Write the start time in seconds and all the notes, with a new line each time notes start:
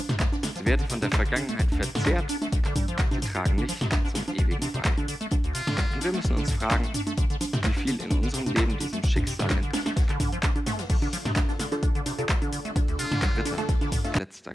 0.09 C3, snare, closed hi-hat, mid tom, cabasa
0.20 A3, kick, snare, clap, closed hi-hat, cabasa
0.32 D4, snare, high conga, cabasa
0.43 D3, snare, closed hi-hat, open hi-hat, cabasa
0.56 F3, snare, closed hi-hat, cabasa
0.66 D4, kick, closed hi-hat, high conga, cabasa
0.79 D3, closed hi-hat, cabasa
0.89 C3, snare, closed hi-hat, open hi-hat, cabasa
1.02 C3, closed hi-hat, high conga, cabasa
1.13 A3, kick, snare, clap, closed hi-hat, cabasa
1.25 D3, closed hi-hat, cabasa
1.35 D3, closed hi-hat, open hi-hat, high conga, cabasa
1.49 A3, closed hi-hat, cabasa
1.59 D3, kick, closed hi-hat, cabasa
1.72 D2, closed hi-hat, high conga, cabasa
1.82 C3, closed hi-hat, open hi-hat, cabasa
1.95 D3, snare, closed hi-hat, mid tom, cabasa
2.05 G3, kick, snare, clap, closed hi-hat, high conga, cabasa
2.18 D3, closed hi-hat, cabasa
2.29 D4, closed hi-hat, open hi-hat, cabasa
2.42 A3, snare, closed hi-hat, high conga, cabasa
2.52 D2, kick, closed hi-hat, cabasa
2.64 D3, snare, clap, closed hi-hat, cabasa
2.76 G3, kick, mid tom, open hi-hat, high conga, cabasa
2.88 F3, closed hi-hat, cabasa
2.98 C3, kick, snare, clap, closed hi-hat, cabasa
3.11 C3, snare, closed hi-hat, high conga, cabasa
3.22 F3, closed hi-hat, mid tom, open hi-hat, cabasa
3.35 F4, closed hi-hat, cabasa
3.45 D3, kick, closed hi-hat, cabasa
3.58 D3, closed hi-hat, high conga, cabasa
3.69 F3, closed hi-hat, open hi-hat, cabasa
3.81 C3, snare, closed hi-hat, mid tom, cabasa
3.92 A3, kick, snare, clap, closed hi-hat, high conga, cabasa
4.05 D4, snare, cabasa
4.15 D3, snare, closed hi-hat, open hi-hat, cabasa
4.28 F3, snare, closed hi-hat, high conga, cabasa
4.38 D4, kick, closed hi-hat, cabasa
4.51 D3, closed hi-hat, cabasa
4.61 C3, snare, closed hi-hat, open hi-hat, high conga, cabasa
4.74 C3, closed hi-hat, cabasa
4.85 A3, kick, snare, clap, closed hi-hat, cabasa
4.97 D3, closed hi-hat, high conga, cabasa
5.08 D3, closed hi-hat, open hi-hat, cabasa
5.21 A3, closed hi-hat, cabasa
5.31 D3, kick, closed hi-hat, high conga, cabasa
5.44 D2, closed hi-hat, cabasa
5.55 C3 F4, closed hi-hat, open hi-hat, cabasa
5.67 D3, snare, closed hi-hat, mid tom, high conga, cabasa
5.78 G3, kick, snare, clap, closed hi-hat, cabasa
5.91 D3, cabasa
6.01 D4, closed hi-hat, open hi-hat, high conga, cabasa
6.13 A3, snare, closed hi-hat, cabasa
6.24 D2, kick, closed hi-hat, cabasa
6.37 D3, snare, closed hi-hat, high conga, cabasa
6.48 D3, kick, closed hi-hat, mid tom, open hi-hat, cabasa
6.60 A3, snare, closed hi-hat, cabasa
6.70 A3, kick, snare, clap, closed hi-hat, high conga, cabasa
6.83 A3, snare, closed hi-hat, cabasa
6.94 D4, closed hi-hat, mid tom, open hi-hat, cabasa
7.07 A3, closed hi-hat, high conga, cabasa
7.17 D3, kick, closed hi-hat, cabasa
7.30 D3, closed hi-hat, cabasa
7.41 F3, closed hi-hat, open hi-hat, high conga, cabasa
7.53 C3, snare, closed hi-hat, mid tom, cabasa
7.64 A3, kick, snare, clap, closed hi-hat, cabasa
7.76 D4, snare, high conga, cabasa
7.87 D3, closed hi-hat, open hi-hat, cabasa
8.00 F3, snare, closed hi-hat, cabasa
8.11 D4, kick, closed hi-hat, high conga, cabasa
8.23 D3, closed hi-hat, cabasa
8.34 C3, snare, closed hi-hat, open hi-hat, cabasa
8.46 C3, closed hi-hat, high conga, cabasa
8.57 A3, kick, snare, clap, closed hi-hat, cabasa
8.70 D3, closed hi-hat, cabasa
8.80 D3, closed hi-hat, open hi-hat, high conga, cabasa
8.93 A3, closed hi-hat, cabasa
9.03 D3, kick, closed hi-hat, cabasa
9.16 D2, closed hi-hat, mid tom, high conga, cabasa
9.27 C3, closed hi-hat, open hi-hat, cabasa
9.39 D3, snare, closed hi-hat, mid tom, cabasa
9.50 G3, kick, snare, clap, closed hi-hat, high conga, cabasa
9.63 D3, closed hi-hat, cabasa
9.73 D4, snare, closed hi-hat, open hi-hat, cabasa
9.85 A3, snare, closed hi-hat, high conga, cabasa
9.96 D2, kick, snare, closed hi-hat, cabasa
10.09 D3, clap, closed hi-hat, cabasa
10.20 D3, kick, snare, closed hi-hat, mid tom, open hi-hat, high conga, cabasa
10.32 F3, closed hi-hat, cabasa
10.43 D4, kick, snare, clap, closed hi-hat, cabasa
10.56 D3, closed hi-hat, high conga, cabasa
10.66 A3, snare, closed hi-hat, mid tom, open hi-hat, cabasa
10.79 D3, snare, closed hi-hat, cabasa
10.90 D3 D4 F4 A4, kick, closed hi-hat, crash, cabasa
11.02 D3, closed hi-hat, high conga, cabasa
11.13 F3, closed hi-hat, open hi-hat, cabasa
11.25 C3, snare, closed hi-hat, mid tom, cabasa
11.35 A3, kick, snare, clap, closed hi-hat, high conga, cabasa
11.48 D4, snare, cabasa
11.59 D3, snare, closed hi-hat, open hi-hat, cabasa
11.72 F3 D4 F4 A4, snare, closed hi-hat, high conga, cabasa
11.83 D4, kick, closed hi-hat, cabasa
11.95 D3, closed hi-hat, cabasa
12.06 C3, snare, closed hi-hat, open hi-hat, high conga, cabasa
12.18 C3 D4 F4 A4, closed hi-hat, cabasa
12.29 A3, kick, snare, clap, closed hi-hat, cabasa
12.42 D3, closed hi-hat, high conga, cabasa
12.53 D3, closed hi-hat, open hi-hat, cabasa
12.65 A3, closed hi-hat, cabasa
12.76 D3, kick, closed hi-hat, high conga, cabasa
12.88 D2, closed hi-hat, cabasa
12.99 C3 F4, closed hi-hat, open hi-hat, cabasa
13.11 D3, snare, closed hi-hat, mid tom, high conga, cabasa
13.22 G3, kick, snare, clap, closed hi-hat, cabasa
13.35 D3, cabasa
13.45 D4, closed hi-hat, open hi-hat, high conga, cabasa
13.58 A3 D4 F4 A4, snare, closed hi-hat, cabasa
13.69 D2, kick, closed hi-hat, cabasa
13.81 D3, snare, closed hi-hat, high conga, cabasa
13.92 D3, kick, closed hi-hat, mid tom, open hi-hat, cabasa
14.04 A3 D4 F4 A4, snare, closed hi-hat, cabasa
14.15 A3, kick, snare, clap, closed hi-hat, high conga